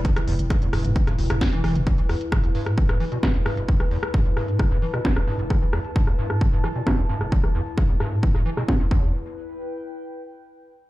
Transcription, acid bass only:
X:1
M:4/4
L:1/16
Q:1/4=132
K:Em
V:1 name="Acid bass" clef=bass
E,, E, E,, z G,, E,, G,, A,, G,, G,, D,, G,, E,, E, E, B,, | E,, E, E,, z G,, E,, G,, A,, G,, G,, E, B,, G,, E,, G,, E,,, | E,, E, E,, z G,, E,, G,, A,, G,, G,, E, B,, G,, E,, G,, E,,, | E,, E, E,, z G,, E,, G,, A,, G,, G,, E, B,, G,, E,, G,, E,,, |
E,, E, E,, z G,, E,, G,, A,, G,, G,, E, B,, G,, E,, E,,2 | z16 |]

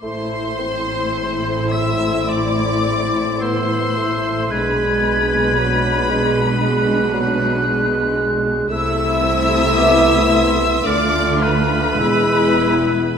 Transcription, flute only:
X:1
M:4/4
L:1/16
Q:1/4=55
K:Am
V:1 name="Flute"
c'12 e'4 | ^g'6- g' z ^f'8 | e'4 d'2 c'2 f'4 e'3 z |]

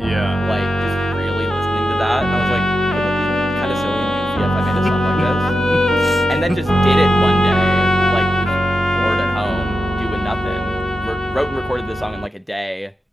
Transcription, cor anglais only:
X:1
M:3/4
L:1/8
Q:1/4=79
K:F#
V:1 name="Cor anglais"
A,3 A G2 | F2 =D2 C2 | B,3 B A z | G2 F2 E2 |
F6 |]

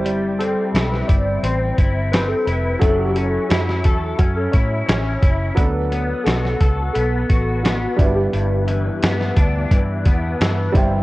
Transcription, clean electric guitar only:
X:1
M:4/4
L:1/8
Q:1/4=87
K:Glyd
V:1 name="Clean electric guitar"
G, =C E2 C E C E | F, C E A C E C E | z B, F A B, F B, G,, | G,, E, B, D E, B, E, G,, |]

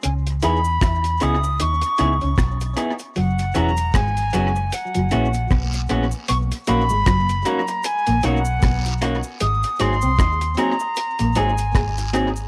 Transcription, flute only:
X:1
M:4/4
L:1/8
Q:"Swing 16ths" 1/4=77
K:B
V:1 name="Flute"
g b2 d' c'3 z | f a g2 f3 z | c' b2 a g f2 z | d' ^b2 a2 g2 z |]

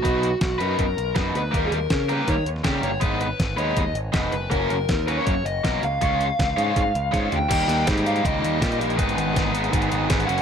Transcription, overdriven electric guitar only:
X:1
M:4/4
L:1/8
Q:1/4=161
K:D#m
V:1 name="Overdriven electric guitar"
[B,DFB] z2 [B,DFB] z2 [B,DFB] z | [=G,A,=GA] z2 [G,A,GA] z2 [G,A,GA] z | [G,B,DB] z2 [G,B,DB] z2 [G,B,DB] z | [A,CFA] z2 [A,CFA] z2 [A,CFA] z |
[G,CEc] z2 [G,CEc] z2 [G,CEc] z | [D,=G,A,D=G]2 [G,A,DG] [A,DG] [D,G,A,DG] [A,DG] [G,A,DG]2 | [G,,D,G,B,DG]2 [G,B,DG] [G,B,DG] [G,,D,G,B,DG] [G,B,DG] [G,B,DG] [F,,C,F,A,CF] |]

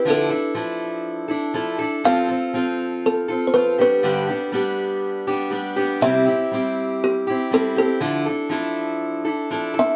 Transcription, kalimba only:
X:1
M:4/4
L:1/16
Q:1/4=120
K:Ddor
V:1 name="Kalimba"
A12 z4 | f8 A3- A/2 c/2 B2 B2- | B6 z8 z2 | e8 G4 A2 A2- |
A6 z8 e2 |]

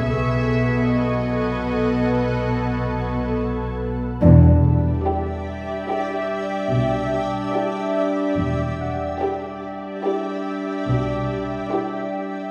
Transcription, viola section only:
X:1
M:5/4
L:1/16
Q:1/4=72
K:Bmix
V:1 name="Viola section"
[B,A]16- [B,A]3 z | [K:Em] z4 E4 E4 z4 E4 | z4 E4 E4 z4 E4 |]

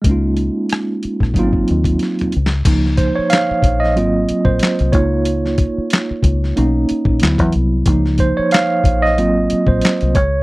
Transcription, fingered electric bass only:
X:1
M:4/4
L:1/16
Q:"Swing 16ths" 1/4=92
K:Db
V:1 name="Fingered electric bass" clef=bass
D,,3 z4 B,,, A,,,2 E,,2 z2 D,,2 | D,,3 z3 B,,,2 A,,,2 z B,,, z C,, D,,2- | D,,3 z3 D,,2 _C,,2 z B,,, =D,, =E,, =C,,2 | D,,3 z3 B,,,2 A,,,2 z B,,, z C,, D,,2 |]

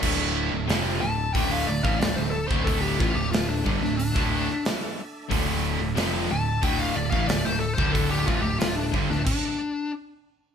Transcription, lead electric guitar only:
X:1
M:4/4
L:1/16
Q:1/4=91
K:Dm
V:1 name="Lead electric guitar"
z6 a2 g f d f d c A c | A G F G F D z D D4 z4 | z6 a2 g f d f d c A c | A G F G F D z D D4 z4 |]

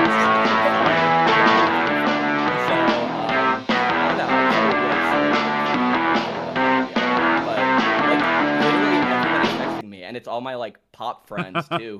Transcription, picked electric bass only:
X:1
M:4/4
L:1/8
Q:1/4=147
K:Clyd
V:1 name="Picked electric bass" clef=bass
A,,,4 E,,2 A,,,2 | E,,, D,, D,,2 B,,, E,,, E,,, E,,, | C,, z B,,, E,,, E,,, C,, A,,, D,, | E,,, D,, D,,2 B,,, E,,, E,,, E,,, |
C,, z B,,, E,,, E,,, C,, A,,, D,, | E,,, D,, D,,2 B,,, E,,, E,,, E,,, |]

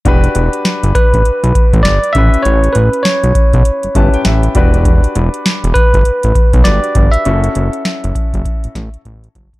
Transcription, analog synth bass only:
X:1
M:4/4
L:1/16
Q:"Swing 16ths" 1/4=100
K:Edor
V:1 name="Analog synth bass" clef=bass
E,,,2 E,,, z2 G,,, z A,,, z B,,, z A,,, G,,, z A,,, z | A,,,2 A,,, z2 B,,, z B,,, z G,,, G,,, z A,,,2 E,,,2- | E,,,2 E,,, z2 E,,, z G,,, z A,,, z B,,, G,,, z G,,, z | F,,,2 F,,, z2 F,,, z F,,, z A,,, A,,, z A,,,2 F,,, z |]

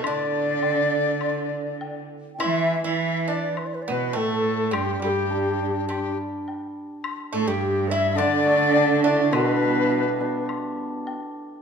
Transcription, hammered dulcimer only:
X:1
M:4/4
L:1/8
Q:1/4=103
K:none
V:1 name="Hammered dulcimer" clef=bass
A,,2 z6 | E,6 z2 | z G, D4 z2 | z4 D, A, D E |
B,, G, B, D4 z |]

